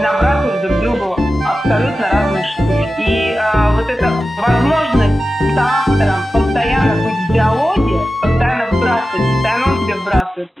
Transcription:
0.00 0.80 D5 medium
0.00 0.23 A5 medium
0.21 0.41 D2 medium
0.21 0.42 D2 medium
0.21 0.42 D3 medium
0.21 0.41 E3 medium
0.21 0.42 A3 medium
0.21 0.42 D4 medium
0.21 0.42 F4 medium
0.21 0.68 G5 medium
0.68 0.89 A1 medium
0.68 0.90 A1 medium
0.68 0.90 A2 medium
0.68 0.90 E3 medium
0.68 0.90 A3 medium
0.68 0.90 D4 medium
0.68 0.90 F4 medium
0.68 0.81 C5 medium
0.68 1.07 F5 medium
0.81 0.93 D5 medium
0.93 1.04 C5 medium
1.10 1.19 D6 soft
1.17 1.37 D2 medium
1.17 1.37 D3 medium
1.17 1.37 A3 medium
1.17 1.38 C4 medium
1.17 1.37 F4 medium
1.17 1.28 A5 medium
1.17 1.64 C6 medium
1.41 1.47 G5 medium
1.48 1.55 F5 medium
1.55 1.86 G5 medium
1.64 1.84 A1 medium
1.64 1.85 A1 medium
1.64 1.85 A2 medium
1.64 1.84 D3 medium
1.64 1.84 A3 medium
1.64 1.85 C4 medium
1.64 1.85 F4 medium
1.64 3.08 A5 medium
1.87 1.93 F5 medium
1.94 2.00 G5 medium
1.99 2.11 F5 medium
2.10 2.32 D2 medium
2.10 2.32 D3 medium
2.10 2.32 A3 medium
2.10 2.32 C4 medium
2.10 2.32 F4 medium
2.10 2.22 E5 medium
2.22 2.34 D5 medium
2.34 2.45 E5 medium
2.57 2.79 A1 medium
2.57 2.79 A2 medium
2.57 2.79 D3 medium
2.57 2.79 A3 medium
2.57 2.79 C4 medium
2.57 2.79 F4 medium
2.57 2.63 F5 medium
2.69 2.82 D5 medium
2.81 3.49 E5 medium
3.06 3.26 E2 medium
3.06 3.26 E3 medium
3.06 3.26 G3 medium
3.06 3.26 A#3 medium
3.06 3.26 G4 medium
3.06 3.55 G5 medium
3.53 3.73 A#1 medium
3.53 3.73 A#2 medium
3.53 3.73 E3 medium
3.53 3.73 G3 medium
3.53 3.74 A#3 medium
3.53 3.74 G4 medium
3.53 3.99 A#5 medium
4.00 4.20 E2 medium
4.00 4.20 E3 medium
4.00 4.20 G3 medium
4.00 4.20 A#3 medium
4.00 4.20 G4 medium
4.00 4.22 C6 medium
4.23 4.94 A#5 medium
4.47 4.67 A#1 loud
4.47 4.67 A#1 medium
4.47 4.67 A#2 medium
4.47 4.66 E3 medium
4.47 4.67 G3 medium
4.47 4.67 A#3 medium
4.47 4.67 G4 medium
4.47 4.59 E5 medium
4.60 4.65 F5 medium
4.72 4.93 E5 medium
4.93 5.13 G1 medium
4.93 5.13 G2 medium
4.93 5.13 D3 medium
4.93 5.13 G3 medium
4.93 5.13 A#3 medium
4.93 5.13 G4 medium
4.93 6.83 G5 loud
4.93 5.06 C6 loud
5.19 5.62 A#5 loud
5.40 5.60 D2 medium
5.40 5.60 D3 medium
5.40 5.60 G3 medium
5.40 5.60 A#3 medium
5.40 5.60 G4 medium
5.66 5.87 A5 loud
5.87 6.07 G1 medium
5.87 6.07 G1 loud
5.87 6.07 G2 medium
5.87 6.07 D3 medium
5.87 6.07 G3 medium
5.87 6.07 A#3 medium
5.87 6.07 G4 medium
5.87 6.00 G5 medium
6.01 6.06 F5 medium
6.13 6.23 G5 medium
6.34 6.54 D2 medium
6.34 6.55 D2 loud
6.34 6.54 D3 medium
6.34 6.54 G3 medium
6.34 6.54 A#3 medium
6.34 6.54 G4 medium
6.34 6.41 A#5 medium
6.48 6.53 G5 medium
6.60 7.26 A5 medium
6.64 6.70 F#1 medium
6.64 6.70 F#1 soft
6.70 6.76 G1 medium
6.76 6.82 G#1 medium
6.76 6.81 G#1 medium
6.82 7.01 A1 medium
6.82 7.02 A1 medium
6.82 7.02 A2 medium
6.82 7.02 E3 medium
6.82 7.02 A3 medium
6.82 7.02 C#4 medium
6.82 7.02 A4 medium
6.82 7.29 A5 medium
7.29 7.49 E1 medium
7.29 7.49 E2 medium
7.29 7.49 E3 medium
7.29 7.49 A3 medium
7.29 7.49 C#4 medium
7.29 7.49 A4 medium
7.29 7.78 A5 medium
7.76 7.96 A1 medium
7.76 7.96 A2 medium
7.76 7.96 E3 medium
7.76 7.96 A3 medium
7.76 7.96 C#4 medium
7.76 7.96 A4 medium
7.76 8.47 C#6 medium
8.23 8.43 E1 medium
8.23 8.44 E1 medium
8.23 8.43 E2 medium
8.23 8.44 E3 medium
8.23 8.44 A3 medium
8.23 8.44 C#4 medium
8.23 8.44 A4 medium
8.23 8.36 E5 medium
8.37 8.42 F5 medium
8.49 8.70 E5 medium
8.71 8.91 F2 medium
8.71 8.91 F3 medium
8.71 8.91 A3 medium
8.71 8.91 C4 medium
8.71 8.91 G4 medium
8.71 10.14 C6 loud
8.71 8.94 C6 loud
8.97 9.40 A5 medium
9.18 9.38 C2 medium
9.18 9.39 C3 medium
9.18 9.38 F3 medium
9.18 9.38 A3 medium
9.18 9.39 C4 medium
9.18 9.39 G4 medium
9.65 9.86 F2 medium
9.65 9.86 F3 medium
9.65 9.86 A3 medium
9.65 9.86 C4 medium
9.65 9.86 G4 medium
10.13 10.20 C2 medium
10.13 10.20 C3 medium
10.13 10.20 F3 medium
10.13 10.20 A3 medium
10.13 10.20 C4 medium
10.13 10.20 G4 medium
10.13 10.19 C5 medium
10.13 10.20 A5 loud

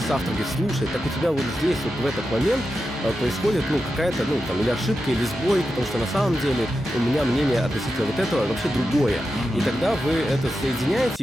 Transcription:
0.00 0.17 D#1 loud
0.00 0.17 D#2 loud
0.00 snare loud
0.00 crash medium
0.17 0.34 F1 medium
0.17 0.33 F2 loud
0.17 kick loud
0.33 0.50 C#1 loud
0.33 0.50 C#2 loud
0.33 kick loud
0.33 crash medium
0.51 0.68 C1 medium
0.51 0.65 C2 medium
0.51 kick loud
0.69 0.85 C1 medium
0.69 0.83 C2 medium
0.69 snare loud
0.69 crash medium
0.86 1.02 C1 medium
0.86 1.03 C2 loud
0.86 kick loud
1.03 1.19 D#1 medium
1.03 1.21 D#2 loud
1.03 kick loud
1.03 crash medium
1.21 muted picked electric bass stroke soft
1.21 muted distorted electric guitar stroke medium
1.38 1.54 C1 loud
1.38 1.54 C2 loud
1.38 snare loud
1.38 crash medium
1.55 1.71 C#1 loud
1.55 1.72 C#2 loud
1.55 kick loud
1.72 2.04 C#1 medium
1.72 2.06 C#2 loud
1.72 kick loud
1.72 crash medium
2.07 2.39 C1 medium
2.07 2.40 C2 loud
2.07 snare medium
2.24 floor tom medium
2.41 2.72 C1 medium
2.41 2.75 C2 loud
2.41 kick loud
2.41 crash loud
2.41 crash medium
2.58 crash medium
2.75 3.07 C#1 loud
2.75 3.09 C#2 loud
2.75 snare loud
2.75 crash medium
2.92 crash medium
3.09 3.25 G#1 loud
3.09 3.26 G#2 loud
3.09 kick loud
3.09 crash medium
3.26 3.42 F#1 medium
3.26 3.43 F#2 loud
3.26 kick loud
3.26 crash medium
3.43 3.59 C1 medium
3.43 3.57 C2 medium
3.43 snare loud
3.43 crash medium
3.60 3.76 C1 loud
3.60 3.77 C2 loud
3.60 kick loud
3.60 crash medium
3.77 3.93 C#1 medium
3.77 3.94 C#2 loud
3.77 kick loud
3.77 crash medium
3.94 4.10 C1 medium
3.94 4.08 C2 medium
3.94 kick medium
3.94 crash medium
4.11 4.43 C1 loud
4.11 4.46 C2 loud
4.11 snare loud
4.11 crash medium
4.28 crash medium
4.46 4.62 G#1 loud
4.46 4.62 G#2 loud
4.46 kick medium
4.46 crash medium
4.63 4.78 C#1 medium
4.63 4.79 C#2 loud
4.63 kick loud
4.63 crash medium
4.79 4.95 C1 medium
4.79 4.94 C2 medium
4.79 snare loud
4.79 crash medium
4.97 5.13 G1 loud
4.97 5.14 G2 loud
4.97 kick loud
4.97 crash medium
5.14 5.46 C1 loud
5.14 5.48 C2 loud
5.14 kick loud
5.14 crash medium
5.31 crash medium
5.48 5.80 C#1 medium
5.48 5.82 C#2 loud
5.48 snare loud
5.48 crash medium
5.65 crash medium
5.82 5.98 G#1 loud
5.82 5.99 G#2 loud
5.82 kick loud
5.82 crash medium
5.99 6.15 F#1 medium
5.99 6.15 F#2 loud
5.99 kick loud
5.99 crash medium
6.16 6.33 C1 medium
6.16 6.30 C2 medium
6.16 snare loud
6.16 crash medium
6.33 6.50 C1 medium
6.33 6.50 C2 loud
6.33 kick loud
6.33 crash medium
6.51 6.67 C#1 loud
6.51 6.68 C#2 loud
6.51 kick loud
6.51 crash medium
6.68 6.84 C1 medium
6.68 6.82 C2 medium
6.68 kick medium
6.68 crash medium
6.84 7.17 C1 medium
6.84 7.19 C2 loud
6.84 snare loud
6.84 crash medium
7.01 crash medium
7.19 7.36 G#1 medium
7.19 7.36 G#2 loud
7.19 kick loud
7.19 crash medium
7.37 7.53 C#1 loud
7.37 7.54 C#2 loud
7.37 kick loud
7.37 crash medium
7.54 7.70 C1 medium
7.54 7.68 C2 medium
7.54 snare loud
7.54 crash medium
7.71 7.87 G1 medium
7.71 7.87 G2 loud
7.71 kick loud
7.71 crash medium
7.88 8.20 C1 loud
7.88 8.22 C2 loud
7.88 kick loud
7.88 crash medium
8.05 crash medium
8.22 8.54 C#1 medium
8.22 8.56 C#2 loud
8.22 snare loud
8.22 crash medium
8.40 crash medium
8.56 8.73 G#1 loud
8.56 8.73 G#2 loud
8.56 kick loud
8.56 crash medium
8.74 8.90 F#1 medium
8.74 8.91 F#2 loud
8.74 kick loud
8.74 crash medium
8.91 9.07 C1 medium
8.91 9.05 C2 medium
8.91 snare loud
8.91 crash medium
9.08 9.24 C1 medium
9.08 9.25 C2 loud
9.08 kick loud
9.08 crash medium
9.25 9.41 C#1 loud
9.25 9.42 C#2 loud
9.25 kick loud
9.25 crash medium
9.42 9.58 C1 medium
9.42 9.56 C2 medium
9.42 kick medium
9.42 crash medium
9.59 9.91 C1 loud
9.59 9.94 C2 loud
9.59 snare loud
9.59 crash medium
9.77 crash medium
9.94 10.10 G#1 loud
9.94 10.10 G#2 loud
9.94 kick loud
9.94 crash medium
10.11 10.27 C#1 loud
10.11 10.27 C#2 loud
10.11 kick loud
10.11 crash medium
10.28 10.44 C1 medium
10.28 10.42 C2 medium
10.28 snare loud
10.28 crash medium
10.45 10.61 G1 loud
10.45 10.62 G2 loud
10.45 kick loud
10.45 crash medium
10.62 10.94 C1 loud
10.62 10.96 C2 loud
10.62 kick loud
10.62 crash medium
10.80 crash medium
10.96 11.16 C#1 loud
10.96 11.16 C#2 loud
10.96 snare loud
10.96 crash medium

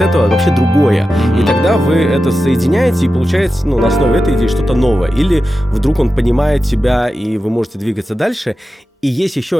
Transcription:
0.00 0.73 F2 loud
0.00 0.26 G3 soft
0.00 0.27 A3 soft
0.00 0.27 D4 medium
0.00 3.85 A4 medium
0.00 0.28 C5 medium
0.00 3.85 F5 medium
0.00 0.32 A5 medium
0.31 1.05 C5 medium
0.31 1.05 G5 medium
0.71 1.05 G2 medium
1.09 1.44 E2 medium
1.09 1.44 G3 soft
1.09 1.44 A3 soft
1.09 1.45 D4 soft
1.47 3.41 F2 medium
1.47 3.76 G3 soft
1.47 3.79 A3 soft
1.47 3.80 D4 medium
1.47 3.01 C5 medium
1.47 3.00 A5 medium
3.46 3.80 F#1 medium
3.78 7.08 G3 medium
3.78 7.11 A#3 medium
3.85 6.95 G1 medium
3.85 7.15 D4 medium
3.85 7.19 F4 soft
3.93 7.23 A4 medium

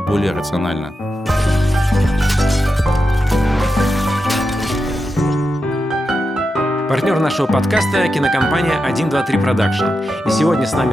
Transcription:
0.07 0.47 D2 medium
0.07 0.34 F#3 soft
0.07 0.34 D5 soft
0.07 0.32 D6 medium
0.35 1.25 D5 medium
0.35 1.25 A5 medium
0.35 1.14 D6 medium
0.53 0.79 F#3 soft
0.53 0.79 C4 soft
0.53 0.80 D#4 soft
0.99 1.39 A2 medium
1.28 1.72 D#5 medium
1.28 1.72 C6 medium
1.28 1.68 D#6 medium
1.46 1.72 F#3 soft
1.46 1.72 C4 soft
1.46 1.72 D#4 soft
1.74 2.18 G5 medium
1.74 2.18 D6 medium
1.74 2.14 G6 medium
1.92 2.32 G2 medium
1.92 2.20 B3 soft
2.21 2.38 F#5 medium
2.21 2.36 F#6 medium
2.38 2.64 G3 soft
2.38 2.64 B3 soft
2.38 2.64 D4 soft
2.38 2.66 E5 medium
2.38 2.63 E6 medium
2.66 2.84 D5 medium
2.66 2.82 D6 medium
2.86 3.25 D2 medium
2.86 3.13 F#3 soft
2.86 3.29 C5 medium
2.86 3.29 A5 medium
2.86 3.25 C6 medium
3.31 3.57 F#3 soft
3.31 3.57 A3 soft
3.31 3.57 D4 soft
3.31 3.58 B4 medium
3.31 3.55 B5 medium
3.60 3.77 C5 medium
3.60 3.75 C6 medium
3.77 4.14 G2 medium
3.77 4.15 B3 medium
3.77 4.04 D5 medium
3.77 4.01 D6 medium
4.06 4.95 D5 medium
4.06 4.95 B5 medium
4.06 4.85 D6 medium
4.25 4.62 A2 medium
4.25 4.62 C4 medium
4.70 5.07 B2 medium
4.70 5.08 D4 medium
5.17 5.54 D3 medium
5.17 5.54 F#4 medium
5.62 6.02 C3 medium
5.62 5.89 E4 soft
5.90 6.08 G5 medium
5.90 6.06 G6 medium
6.08 6.34 G3 soft
6.08 6.34 C4 medium
6.08 6.35 E4 medium
6.08 6.36 F#5 medium
6.08 6.33 F#6 loud
6.36 6.54 E5 medium
6.36 6.52 E6 loud
6.55 6.95 C3 medium
6.55 6.83 D#4 medium
6.55 6.99 D#5 medium
6.55 6.99 C6 medium
6.55 6.95 D#6 medium
7.02 7.27 G3 soft
7.02 7.28 C4 soft
7.02 7.28 D#4 medium
7.02 7.29 D5 medium
7.02 7.26 D6 medium
7.30 7.47 D#5 medium
7.30 7.45 D#6 medium
7.49 7.88 G2 medium
7.49 7.76 B3 medium
7.77 7.94 B5 medium
7.77 7.92 B6 loud
7.94 8.20 G3 soft
7.94 8.20 B3 medium
7.94 8.20 D4 medium
7.94 8.21 A5 medium
7.94 8.18 A6 loud
8.23 8.40 G5 medium
8.23 8.38 G6 loud
8.41 8.80 D2 medium
8.41 8.67 F#3 medium
8.41 8.68 F#5 medium
8.41 8.65 F#6 loud
8.68 9.12 D5 medium
8.68 9.12 A5 medium
8.68 9.08 D6 loud
8.86 9.11 F#3 soft
8.86 9.12 C4 soft
8.86 9.13 E4 medium
9.15 9.58 G5 medium
9.15 9.58 D6 medium
9.15 9.54 G6 medium
9.33 9.72 G2 medium
9.33 9.60 B3 soft
9.61 9.78 F#5 medium
9.61 9.77 F#6 medium
9.79 10.05 G3 soft
9.79 10.05 B3 soft
9.79 10.05 G4 soft
9.79 10.06 E5 medium
9.79 10.03 E6 medium
10.08 10.25 D5 medium
10.08 10.23 D6 medium
10.26 10.65 A2 medium
10.26 10.51 G3 soft
10.26 10.51 A3 soft
10.26 10.53 C#4 medium
10.26 10.52 E4 soft
10.26 10.53 C#5 medium
10.26 10.50 C#6 medium
10.54 10.71 E5 medium
10.54 10.69 E6 medium
10.72 10.92 D2 medium
10.72 10.74 F#3 soft
10.72 10.92 F#3 soft
10.72 10.92 C4 soft
10.72 10.92 D#4 soft
10.72 10.92 D5 soft
10.72 10.92 A5 medium
10.72 10.92 D6 medium

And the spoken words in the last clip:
более рационально. Партнер нашего подкаста– кинокомпания 123 Production. И сегодня с нами